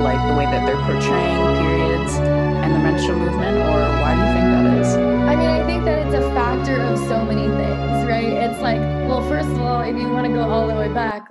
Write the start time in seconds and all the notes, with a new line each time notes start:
Already playing: B1 B2 A4 F#5 B5
0.33 G#4
0.76 C#2 C#3 E5
2.09 D2 D3 F#4 D5 A5
2.54 C#5
2.98 B4
3.41 B1 B2 G#4 E5 G#5
3.87 E4
4.30 F#4
4.73 G#4 D5 F#5
5.16 B4
5.59 A4
6.01 C#2 C#3 G#4 C#5 F5
6.46 F#4
6.87 F4
7.28 G#4 C#5 F5
7.69 F5
8.13 F5
8.59 D2 D3 F#4 D5 F#5
9.05 C#5
9.50 B4
9.96 B4 F#5
10.45 A4
10.93 G#4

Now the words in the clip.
like the way that they're portraying periods and the menstrual movement, or why do you think that is? I mean, I think that it's a factor of so many things, right? It's like, well, first of all, if you want to go all the way back,